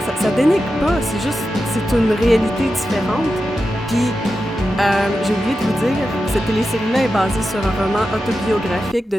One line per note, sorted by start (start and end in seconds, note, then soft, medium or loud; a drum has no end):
0.00 0.11 D1 medium
0.00 0.19 D3 medium
0.00 0.21 F#3 medium
0.00 0.20 A3 medium
0.00 0.21 D4 medium
0.05 0.22 D3 medium
0.05 0.22 F#3 medium
0.05 0.23 A3 medium
0.05 0.23 D4 medium
0.05 muted steel-string acoustic guitar stroke soft
0.19 0.45 D1 medium
0.19 0.71 D2 medium
0.19 0.71 A2 medium
0.19 0.38 D3 medium
0.19 0.37 F#3 medium
0.19 0.36 A3 medium
0.19 0.35 D4 medium
0.19 snare loud
0.19 ride medium
0.36 0.52 D3 medium
0.36 0.52 F#3 medium
0.36 0.53 A3 medium
0.36 0.54 D4 medium
0.53 0.79 D1 medium
0.53 0.74 D3 medium
0.53 0.72 F#3 medium
0.53 0.72 A3 medium
0.53 0.71 D4 medium
0.53 ride medium
0.72 0.88 D3 medium
0.72 0.87 F#3 medium
0.72 0.87 A3 medium
0.72 0.86 D4 medium
0.87 1.34 A1 loud
0.87 1.53 A2 medium
0.87 1.54 E3 medium
0.87 1.39 A3 loud
0.87 1.38 C#4 medium
0.87 1.37 E4 medium
0.87 1.36 A4 loud
0.87 kick loud
0.87 ride medium
1.05 1.19 A3 medium
1.05 1.21 C#4 medium
1.05 1.21 E4 medium
1.05 1.22 A4 medium
1.20 1.55 A3 medium
1.20 1.56 C#4 medium
1.20 1.56 E4 medium
1.20 1.57 A4 medium
1.20 ride medium
1.37 1.55 A3 medium
1.37 1.54 C#4 medium
1.37 1.55 E4 medium
1.37 1.56 A4 medium
1.54 2.02 A1 medium
1.54 2.06 A2 loud
1.54 2.06 E3 medium
1.54 1.73 A3 loud
1.54 1.72 C#4 loud
1.54 1.71 E4 loud
1.54 1.71 A4 loud
1.54 snare loud
1.54 ride loud
1.72 1.88 A3 medium
1.72 1.89 C#4 medium
1.72 1.88 E4 medium
1.72 1.89 A4 medium
1.88 2.07 A3 medium
1.88 2.06 C#4 medium
1.88 2.05 E4 medium
1.88 2.04 A4 medium
1.88 muted distorted electric guitar stroke medium
1.88 kick medium
1.88 ride medium
2.05 2.22 A3 medium
2.05 2.21 C#4 medium
2.05 2.21 E4 medium
2.05 2.20 A4 medium
2.05 muted steel-string acoustic guitar stroke soft
2.22 2.46 B0 medium
2.22 2.73 B1 medium
2.22 2.55 F#2 medium
2.22 2.40 B2 loud
2.22 2.39 F#3 medium
2.22 2.37 D4 medium
2.22 kick loud
2.22 ride medium
2.38 2.57 B2 medium
2.38 2.58 F#3 medium
2.38 2.58 D4 medium
2.56 2.80 B0 medium
2.56 2.87 F#2 medium
2.56 2.88 B2 medium
2.56 2.89 F#3 medium
2.56 2.89 D4 medium
2.56 ride medium
2.70 2.89 B2 medium
2.70 2.90 F#3 medium
2.70 2.90 D4 medium
2.70 muted steel-string acoustic guitar stroke medium
2.88 3.14 B0 medium
2.88 3.40 B1 medium
2.88 3.20 F#2 medium
2.88 3.08 B2 medium
2.88 3.06 F#3 medium
2.88 3.05 D4 medium
2.88 snare loud
2.88 ride loud
3.06 3.21 B2 medium
3.06 3.22 F#3 medium
3.06 3.23 D4 medium
3.21 3.47 G#1 medium
3.21 3.54 F#2 medium
3.21 3.40 B2 medium
3.21 3.39 F#3 medium
3.21 3.37 D4 medium
3.21 ride medium
3.38 3.55 B2 medium
3.38 3.55 F#3 medium
3.38 3.55 D4 medium
3.55 3.81 A1 medium
3.55 4.21 A2 medium
3.55 4.22 E3 medium
3.55 4.08 A3 loud
3.55 4.07 C#4 medium
3.55 4.06 E4 medium
3.55 4.04 A4 medium
3.55 kick loud
3.55 ride medium
3.72 3.89 A3 medium
3.72 3.90 C#4 medium
3.72 3.91 E4 medium
3.72 3.92 A4 medium
3.90 4.15 A1 medium
3.90 4.23 A3 medium
3.90 4.24 C#4 medium
3.90 4.24 E4 medium
3.90 4.25 A4 medium
3.90 ride medium
4.05 4.23 A3 medium
4.05 4.22 C#4 medium
4.05 4.24 E4 medium
4.05 4.24 A4 medium
4.22 4.48 A1 medium
4.22 4.54 A2 medium
4.22 4.54 E3 loud
4.22 4.41 A3 medium
4.22 4.40 C#4 loud
4.22 4.39 E4 loud
4.22 4.38 A4 loud
4.22 snare loud
4.22 ride loud
4.39 4.55 A3 medium
4.39 4.56 C#4 medium
4.39 4.56 E4 medium
4.39 4.56 A4 medium
4.54 5.07 D2 medium
4.54 5.08 A2 medium
4.54 4.74 D3 medium
4.54 4.72 F#3 loud
4.54 4.72 A3 loud
4.54 4.70 D4 loud
4.58 4.82 D1 medium
4.58 4.73 D4 medium
4.58 kick loud
4.58 ride medium
4.72 5.08 D3 medium
4.72 5.07 F#3 medium
4.72 5.06 A3 medium
4.72 5.05 D4 medium
4.72 muted steel-string acoustic guitar stroke soft
4.90 5.15 D1 medium
4.90 ride medium
5.06 5.22 D3 medium
5.06 5.22 F#3 medium
5.06 5.24 A3 medium
5.06 5.25 D4 medium
5.23 5.48 D1 medium
5.23 5.56 D3 medium
5.23 5.57 F#3 medium
5.23 5.57 A3 medium
5.23 5.58 D4 medium
5.23 ride medium
5.43 5.59 D3 medium
5.43 5.60 F#3 medium
5.43 5.60 A3 medium
5.43 5.61 D4 medium
5.43 muted steel-string acoustic guitar stroke soft
5.57 5.82 D1 medium
5.57 6.09 D2 medium
5.57 6.09 A2 medium
5.57 5.76 D3 medium
5.57 5.76 F#3 medium
5.57 5.74 A3 medium
5.57 5.74 D4 medium
5.57 snare loud
5.57 ride medium
5.75 5.91 D3 soft
5.75 5.93 F#3 medium
5.75 5.93 A3 medium
5.75 5.94 D4 medium
5.92 6.16 B0 medium
5.92 6.12 D3 medium
5.92 6.11 F#3 medium
5.92 6.09 A3 medium
5.92 6.09 D4 medium
5.92 ride medium
6.10 6.27 D3 medium
6.10 6.26 F#3 medium
6.10 6.26 A3 medium
6.10 6.25 D4 medium
6.27 6.74 A1 medium
6.27 6.92 A2 medium
6.27 6.93 E3 medium
6.27 6.79 A3 loud
6.27 6.78 C#4 medium
6.27 6.77 E4 medium
6.27 6.76 A4 medium
6.27 kick loud
6.27 crash medium
6.44 6.59 A3 medium
6.44 6.61 C#4 medium
6.44 6.62 E4 medium
6.44 6.63 A4 medium
6.60 6.95 A3 medium
6.60 6.96 C#4 medium
6.60 6.96 E4 medium
6.60 6.96 A4 medium
6.60 ride medium
6.77 6.93 A3 medium
6.77 6.94 C#4 medium
6.77 6.94 E4 medium
6.77 6.96 A4 medium
6.93 7.42 A1 medium
6.93 7.45 A2 medium
6.93 7.46 E3 loud
6.93 7.12 A3 medium
6.93 7.12 C#4 loud
6.93 7.10 E4 medium
6.93 7.09 A4 loud
6.93 snare loud
6.93 ride loud
7.10 7.27 A3 medium
7.10 7.28 C#4 medium
7.10 7.28 E4 medium
7.10 7.28 A4 medium
7.28 7.47 A3 medium
7.28 7.46 C#4 medium
7.28 7.45 E4 medium
7.28 7.44 A4 medium
7.28 muted distorted electric guitar stroke medium
7.28 kick medium
7.28 ride medium
7.44 7.61 A3 medium
7.44 7.61 C#4 medium
7.44 7.61 E4 medium
7.44 7.60 A4 medium
7.60 7.86 B0 medium
7.60 8.13 B1 medium
7.60 7.95 F#2 medium
7.60 7.80 B2 medium
7.60 7.79 F#3 loud
7.60 7.78 D4 medium
7.60 kick loud
7.60 ride medium
7.79 7.96 B2 medium
7.79 7.97 F#3 medium
7.79 7.98 D4 medium
7.96 8.21 B0 medium
7.96 8.30 F#2 medium
7.96 8.30 B2 medium
7.96 8.31 F#3 medium
7.96 8.31 D4 medium
7.96 ride medium
8.12 8.29 B2 medium
8.12 8.30 F#3 medium
8.12 8.30 D4 medium
8.30 8.55 B0 medium
8.30 8.81 B1 medium
8.30 8.61 F#2 medium
8.30 8.48 B2 medium
8.30 8.46 F#3 medium
8.30 8.45 D4 medium
8.30 snare loud
8.30 ride medium
8.47 8.62 B2 medium
8.47 8.63 F#3 medium
8.47 8.64 D4 medium
8.62 8.88 B0 medium
8.62 8.92 F#2 medium
8.62 8.81 B2 medium
8.62 8.80 F#3 medium
8.62 8.78 D4 medium
8.62 ride medium
8.79 8.92 B2 medium
8.79 8.92 F#3 medium
8.79 8.92 D4 medium